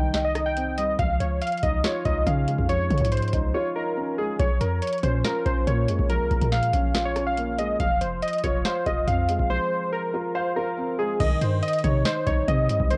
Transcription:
Already playing: 808-style bass C2, felt piano D#3 G3 C4 D#4 D#5, synth keys G5
0.14 felt piano D#5, snare, closed hi-hat
0.24 synth keys D#5
0.35 felt piano D#4, cross-stick, closed hi-hat
0.46 synth keys G5
0.56 felt piano C4, closed hi-hat
0.78 felt piano G3, synth keys D#5, closed hi-hat
0.99 808-style bass C#2, felt piano F3, synth keys F5, kick, closed hi-hat
1.20 808-style bass C#2, synth keys C#5, closed hi-hat
1.41 synth keys F5, closed hi-hat
1.47 closed hi-hat
1.52 closed hi-hat
1.57 closed hi-hat
1.63 808-style bass C#2, felt piano D#4, synth keys D#5, kick, closed hi-hat
1.84 felt piano F4, synth keys C#5, snare, closed hi-hat
2.05 808-style bass C#2, felt piano D#4, synth keys D#5, kick, closed hi-hat
2.27 808-style bass C#3, felt piano C#4, synth keys F5, kick, closed hi-hat
2.48 felt piano G#3, closed hi-hat
2.59 808-style bass F2, kick
2.69 felt piano F3, synth keys C#5, closed hi-hat
2.90 808-style bass C#3, kick, closed hi-hat
2.98 808-style bass G#2, kick, closed hi-hat
3.05 closed hi-hat
3.12 synth keys C5, closed hi-hat
3.17 closed hi-hat
3.22 closed hi-hat
3.28 closed hi-hat
3.33 808-style bass C#2, felt piano D#4, kick, closed hi-hat
3.54 felt piano F4, synth keys C#5
3.76 felt piano D#4, synth keys A#4
3.97 felt piano C#4
4.18 felt piano G#3, synth keys G#4
4.39 808-style bass A#1, felt piano F3, synth keys C#5, kick, closed hi-hat
4.61 808-style bass F2, synth keys A#4, closed hi-hat
4.82 synth keys C#5, closed hi-hat
4.87 closed hi-hat
4.93 closed hi-hat
4.98 closed hi-hat
5.03 808-style bass A#2, felt piano C#4, synth keys C5, kick, closed hi-hat
5.24 felt piano F4, synth keys A#4, snare, closed hi-hat
5.46 808-style bass A#1, felt piano C#4, synth keys C5, kick, closed hi-hat
5.67 808-style bass A#2, felt piano A#3, synth keys C#5, kick, closed hi-hat
5.88 808-style bass F2, felt piano G#3, closed hi-hat
5.99 808-style bass A#1, kick
6.10 felt piano F3, synth keys A#4, closed hi-hat
6.20 808-style bass C2
6.31 808-style bass A#1, kick, closed hi-hat
6.41 808-style bass A#2, kick, closed hi-hat
6.52 synth keys F5, snare, closed hi-hat
6.63 closed hi-hat
6.73 808-style bass A#1, felt piano C#4, kick, closed hi-hat
6.95 felt piano F4, snare, closed hi-hat
7.05 synth keys C#5
7.16 felt piano C#4, cross-stick, closed hi-hat
7.27 synth keys F5
7.37 felt piano A#3, closed hi-hat
7.59 felt piano G#3, synth keys D#5, closed hi-hat
7.80 808-style bass F1, felt piano F3, synth keys F5, kick, closed hi-hat
8.01 808-style bass F1, synth keys C5, closed hi-hat
8.22 synth keys D#5, closed hi-hat
8.28 closed hi-hat
8.33 closed hi-hat
8.38 closed hi-hat
8.44 808-style bass F1, felt piano F4, synth keys C#5, kick, closed hi-hat
8.65 synth keys C5, felt piano F5, snare, closed hi-hat
8.86 808-style bass F1, felt piano F4, synth keys D#5, kick, closed hi-hat
9.07 808-style bass F2, felt piano C4, synth keys F5, kick, closed hi-hat
9.29 felt piano G#3, closed hi-hat
9.39 808-style bass G#1, kick
9.50 felt piano F3, synth keys C5
9.92 synth keys A#4
10.14 felt piano F4
10.35 synth keys C5, felt piano F5
10.56 felt piano F4, synth keys A#4
10.78 felt piano C4
10.99 felt piano G#3, synth keys G#4
11.20 808-style bass C2, felt piano D#3, synth keys D#5, kick, closed hi-hat, crash
11.41 808-style bass G2, synth keys C5, closed hi-hat
11.63 synth keys D#5, closed hi-hat
11.68 closed hi-hat
11.73 closed hi-hat
11.79 closed hi-hat
11.84 808-style bass C3, felt piano D#4, synth keys C#5, kick, closed hi-hat
12.05 synth keys C5, felt piano D#5, snare, closed hi-hat
12.26 808-style bass C2, felt piano D#4, synth keys C#5, kick, closed hi-hat
12.48 808-style bass C3, felt piano C4, synth keys D#5, kick, closed hi-hat
12.69 808-style bass G2, felt piano G3, closed hi-hat
12.80 808-style bass C2, kick
12.90 felt piano D#3, synth keys C5, closed hi-hat

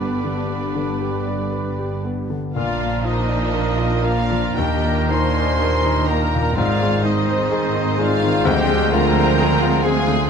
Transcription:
Already playing: double bass section G1, grand piano G2 G4 B4 D5, cello section G2, trombone section D3 G3, viola section G3 B3, clarinet D4, violin section D4 D5, french horn section D4 G4, flute section B4, trumpet B4, oboe D5
0.00 grand piano B3
0.24 grand piano D3
0.49 grand piano B3
0.75 grand piano D3
1.01 grand piano G4
1.26 grand piano D5
1.53 grand piano B4
1.79 grand piano G4
2.05 grand piano B3
2.30 grand piano D3
2.53 double bass section A#1, trombone section A#2 A#3, cello section A#2, grand piano A#2, viola section F3 D4, french horn section D4 F4, violin section F4 F5, clarinet F4, trumpet A#4, flute section D5, oboe F5
2.81 grand piano A#3
3.03 violin section D#4 D#5, clarinet D#4, grand piano F4, flute section C5, oboe D#5
3.28 grand piano D5
3.54 grand piano A#4
3.77 grand piano F4
4.03 grand piano A#3, violin section F4 F5, clarinet F4, flute section D5, oboe F5
4.31 grand piano F3
4.55 cello section D#2, double bass section D#2, grand piano D#2, viola section D#3 D4, french horn section D#4, violin section G4 G5, clarinet G4, flute section D#5, oboe G5
4.84 grand piano A#3
5.09 grand piano D#4, clarinet C5, violin section C5 C6, flute section G#5, oboe C6
5.37 grand piano D5
5.62 grand piano A#4
5.85 grand piano D#4
6.07 grand piano A#3, clarinet A#4, violin section A#4 A#5, flute section G5, oboe A#5
6.35 grand piano A#2
6.54 double bass section G#1, cello section G#2, grand piano G#2, viola section D#3 C4, trombone section D#3 G#3, french horn section C4, violin section F4 F5, clarinet F4, trumpet C5, flute section D5, oboe F5
6.82 grand piano G#3
7.03 clarinet D#4, violin section D#4 D#5, grand piano D#4, flute section C5, oboe D#5
7.29 grand piano C5
7.51 grand piano G#4
7.75 grand piano D#4
7.98 grand piano G#3, clarinet F4, violin section F4 F5, flute section D5, oboe F5
8.23 grand piano D#3
8.45 grand piano D2, double bass section D2, cello section D2, trombone section D3, viola section F3 C4, french horn section F4, violin section G4 G5, clarinet G4, flute section D#5, oboe G5
8.68 grand piano G#3
8.90 grand piano F4, violin section A#4 A#5, clarinet A#4, flute section G5, oboe A#5
9.17 grand piano C5
9.39 grand piano G#4
9.63 grand piano F4
9.81 violin section G#4 G#5, clarinet G#4, flute section F5, oboe G#5
9.85 grand piano G#3
10.08 grand piano D3

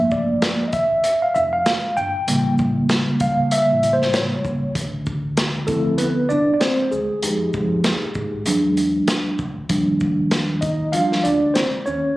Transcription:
Already playing: upright bass G1, tine electric piano F3 A3 A#3 E5
0.11 tine electric piano D5, kick, shaker
0.42 snare, closed hi-hat
0.68 tine electric piano D#5
0.73 tine electric piano E5, kick, closed hi-hat, shaker
1.04 closed hi-hat
1.22 tine electric piano F5
1.35 upright bass F1, tine electric piano E5, shaker
1.53 tine electric piano F5
1.66 snare, closed hi-hat
1.97 upright bass G1, tine electric piano G5, shaker
2.27 upright bass A1, tine electric piano C#3 G3 A#3, closed hi-hat
2.58 upright bass A1, kick, shaker
2.89 snare, closed hi-hat
3.09 muted upright bass stroke
3.20 upright bass C#2, tine electric piano F5, kick, closed hi-hat, shaker
3.51 tine electric piano E5, closed hi-hat
3.70 upright bass A1
3.83 upright bass A2, closed hi-hat, shaker
3.93 tine electric piano C5
4.02 snare
4.14 upright bass A1, tine electric piano C#5, snare, closed hi-hat
4.45 upright bass C#2, kick, shaker
4.75 upright bass D2, kick, closed hi-hat
5.06 kick, shaker
5.37 snare, closed hi-hat
5.67 tine electric piano F3 A3 C4 E4 A4, kick, closed hi-hat, shaker
5.98 tine electric piano B3 B4, closed hi-hat
6.29 upright bass C2, tine electric piano D4 D5, shaker
6.54 tine electric piano D5
6.60 tine electric piano C4 C5, snare, closed hi-hat
6.91 upright bass D2, tine electric piano G#3 G#4, shaker
7.23 upright bass F2, tine electric piano G#3 D#4 G4, closed hi-hat
7.53 upright bass F2, kick, shaker
7.84 snare, closed hi-hat
8.03 muted upright bass stroke
8.15 upright bass G#2, kick, shaker
8.46 upright bass E2, tine electric piano F#3 G#3 D4, closed hi-hat
8.77 closed hi-hat, shaker
9.08 snare, closed hi-hat
9.39 upright bass D2, kick, shaker
9.69 upright bass D#2, tine electric piano F3 G3 D4, kick, closed hi-hat
10.00 kick, shaker
10.31 snare, closed hi-hat
10.61 tine electric piano D#4 D#5, kick, closed hi-hat, shaker
10.92 tine electric piano F3 G3 D4 F4 F5, closed hi-hat
11.12 snare
11.24 upright bass D2, tine electric piano D4 D5, closed hi-hat, shaker
11.54 tine electric piano C4 C5, snare, closed hi-hat
11.86 upright bass D#2, tine electric piano C#4 C#5, shaker

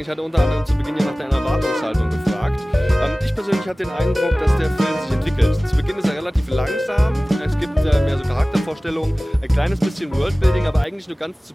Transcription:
0.36 fingered electric bass G#1, alto saxophone C4, clean electric guitar F#4 A#4 C5, horn section A#4 C5 D#5, kick, closed hi-hat, muted conga
0.68 fingered electric bass G#1, alto saxophone D4, muted clean electric guitar stroke, kick, closed hi-hat
0.84 horn section D#4 F#4 B4, clean electric guitar F#4 A#4 C5, closed hi-hat
0.99 horn section D#4 F#4 C5, clean electric guitar F#4 A#4 C5, snare, closed hi-hat, muted conga
1.16 closed hi-hat, muted conga, low conga
1.30 alto saxophone D#4, horn section A#4 C5 D#5, muted clean electric guitar stroke, muted fingered electric bass stroke, kick, snare, closed hi-hat, high conga
1.47 fingered electric bass G#1, clean electric guitar F#4 A#4 C5, closed hi-hat, low conga
1.62 horn section D#4 F#4 C5, clean electric guitar F#4 A#4 C5, closed hi-hat, muted conga
1.78 closed hi-hat, muted conga
1.94 fingered electric bass D#2, alto saxophone F#4, clean electric guitar F#4 A#4 C5, kick, closed hi-hat, high conga
2.10 muted clean electric guitar stroke, snare, closed hi-hat, high conga
2.25 muted clean electric guitar stroke, muted fingered electric bass stroke, snare, closed hi-hat
2.42 fingered electric bass C2, alto saxophone G#4, muted clean electric guitar stroke, high conga
2.58 closed hi-hat, high conga, low conga
2.73 fingered electric bass F#1, clean electric guitar F#4 A#4 D#5, alto saxophone C5, kick, closed hi-hat
2.89 fingered electric bass G#1, clean electric guitar F#4 A#4 D#5, horn section A#4 C5 D#5, kick, closed hi-hat
3.04 snare, muted conga
3.20 fingered electric bass G#1, muted clean electric guitar stroke, closed hi-hat
3.37 horn section D#4 F#4 B4, clean electric guitar F#4 A#4 D#5, closed hi-hat
3.51 horn section D#4 F#4 C5, clean electric guitar F#4 A#4 C5, snare, closed hi-hat
3.69 low conga
3.84 horn section A#4 C5 D#5, muted fingered electric bass stroke, muted clean electric guitar stroke, closed hi-hat, high conga
3.99 fingered electric bass B1, clean electric guitar F#4 A#4 C5, closed hi-hat, low conga
4.15 clean electric guitar F#4 A#4 C5, alto saxophone B4, closed hi-hat
4.31 horn section D#4 F#4 B4, kick, muted conga
4.36 alto saxophone G#4
4.47 fingered electric bass C2, horn section D#4 F#4 C5, clean electric guitar F#4 A#4 C5, kick, closed hi-hat, high conga
4.59 alto saxophone F#4
4.63 muted clean electric guitar stroke, snare, closed hi-hat, high conga
4.78 alto saxophone D#4, horn section A#4 C5 D#5, muted clean electric guitar stroke, snare, closed hi-hat
4.94 alto saxophone B3, muted clean electric guitar stroke, snare, closed hi-hat, muted conga, high conga
5.01 alto saxophone C4
5.10 fingered electric bass G#1, clean electric guitar F#4 A#4 D#5, snare, closed hi-hat, high conga, low conga
5.21 alto saxophone D4
5.26 fingered electric bass F#1, muted clean electric guitar stroke, snare, closed hi-hat
5.41 fingered electric bass G#1, alto saxophone D#4, clean electric guitar F#4 A#4 C5, kick, closed hi-hat, muted conga
5.57 snare, closed hi-hat
5.63 alto saxophone F#4
5.73 fingered electric bass G#1, muted clean electric guitar stroke, kick, closed hi-hat
5.84 alto saxophone G#4
5.88 clean electric guitar F#4 A#4 C5, closed hi-hat
6.03 clean electric guitar F#4 A#4 C5, snare, closed hi-hat, muted conga
6.20 closed hi-hat, muted conga, low conga
6.35 muted clean electric guitar stroke, muted fingered electric bass stroke, kick, snare, open hi-hat, high conga
6.51 fingered electric bass G#1, clean electric guitar F#4 A#4 C5, closed hi-hat, low conga
6.67 clean electric guitar F#4 A#4 C5, alto saxophone C5, closed hi-hat, muted conga
6.84 alto saxophone B4, muted clean electric guitar stroke, muted conga
6.98 fingered electric bass C2, clean electric guitar F#4 A#4 C5, kick, closed hi-hat, high conga
7.10 alto saxophone G#4, snare
7.14 muted clean electric guitar stroke, closed hi-hat, high conga
7.26 alto saxophone G#4, closed hi-hat
7.30 alto saxophone F#4, muted clean electric guitar stroke, muted fingered electric bass stroke, snare
7.46 fingered electric bass G#1, muted clean electric guitar stroke, muted conga, high conga
7.52 alto saxophone D4
7.62 closed hi-hat, high conga, low conga
7.74 fingered electric bass F1, alto saxophone D#4, clean electric guitar A#4 D#5, kick
7.78 clean electric guitar F#4, closed hi-hat
7.92 fingered electric bass F#1, clean electric guitar E4 G#4 C#5, alto saxophone E4, kick, closed hi-hat, muted conga
8.08 snare, closed hi-hat
8.14 alto saxophone F#4
8.24 fingered electric bass F#1, muted clean electric guitar stroke, closed hi-hat
8.35 alto saxophone G#4
8.39 clean electric guitar E4 G#4 C#5, kick, closed hi-hat
8.55 clean electric guitar E4 G#4 B4, snare, closed hi-hat, high conga
8.71 closed hi-hat, muted conga, low conga
8.87 muted fingered electric bass stroke, muted clean electric guitar stroke, open hi-hat, high conga
9.02 fingered electric bass G#1, clean electric guitar E4 G#4 B4, closed hi-hat, low conga
9.18 clean electric guitar E4 G#4 B4, closed hi-hat
9.34 kick, muted conga
9.50 fingered electric bass B1, clean electric guitar E4 G#4 B4, kick, closed hi-hat, high conga
9.66 muted clean electric guitar stroke, snare, closed hi-hat, high conga
9.80 muted clean electric guitar stroke, snare, closed hi-hat, muted conga
9.96 muted clean electric guitar stroke, snare, closed hi-hat, muted conga, high conga
10.11 fingered electric bass F#1, clean electric guitar E4 G#4 C#5, snare, open hi-hat, high conga, low conga
10.27 fingered electric bass F#1, muted clean electric guitar stroke, snare, closed hi-hat
10.42 fingered electric bass G#1, clean electric guitar F#4 A#4 C5, horn section A#4 C5 D#5, kick, closed hi-hat
10.59 snare, muted conga
10.75 fingered electric bass G#1, alto saxophone B4, muted clean electric guitar stroke, kick, closed hi-hat

